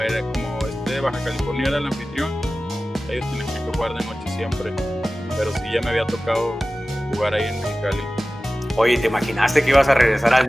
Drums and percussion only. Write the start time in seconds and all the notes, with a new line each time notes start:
0.09 closed hi-hat
0.35 kick, closed hi-hat
0.61 kick, closed hi-hat
0.86 snare, closed hi-hat
1.13 open hi-hat
1.39 kick, closed hi-hat
1.65 kick, closed hi-hat
1.92 snare, closed hi-hat
2.18 closed hi-hat
2.43 kick, closed hi-hat
2.70 closed hi-hat
2.95 snare, closed hi-hat
3.22 open hi-hat
3.48 closed hi-hat
3.74 kick, closed hi-hat
4.00 snare, closed hi-hat
4.27 closed hi-hat
4.52 kick, closed hi-hat
4.78 kick, closed hi-hat
5.05 snare, closed hi-hat
5.31 open hi-hat
5.57 kick, closed hi-hat
5.83 kick, closed hi-hat
6.09 snare, closed hi-hat
6.35 closed hi-hat
6.61 kick, closed hi-hat
6.88 closed hi-hat
7.13 snare, closed hi-hat
7.40 open hi-hat
7.66 closed hi-hat
7.92 kick, closed hi-hat
8.18 snare, closed hi-hat
8.44 closed hi-hat
8.70 kick, closed hi-hat
8.96 kick, closed hi-hat
9.22 snare, closed hi-hat
9.48 open hi-hat
9.74 kick, closed hi-hat
10.00 kick, closed hi-hat
10.26 snare, closed hi-hat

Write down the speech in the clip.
era, como este Baja California era el anfitrión, ellos tenían que jugar de noche siempre. Pero sí, ya me había tocado jugar ahí en Mexicali. Oye, ¿te imaginaste que ibas a regresar al